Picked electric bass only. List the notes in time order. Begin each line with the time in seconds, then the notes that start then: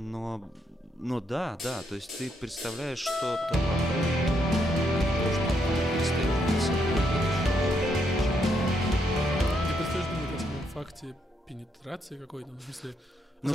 3.54 E1
4.03 E1
4.28 B1
4.52 E1
4.76 E1
5.00 E1
5.24 G1
5.50 E1
5.98 E1
6.23 B1
6.46 E1
6.71 E1
6.96 E1
7.21 G1
7.46 F#1
7.95 F#1
8.19 C2
8.43 F#1
8.67 F#1
8.92 F#1
9.16 D2
9.41 E1
9.89 E1
10.13 B1
10.37 E1
10.62 E1
10.87 E1
11.11 G1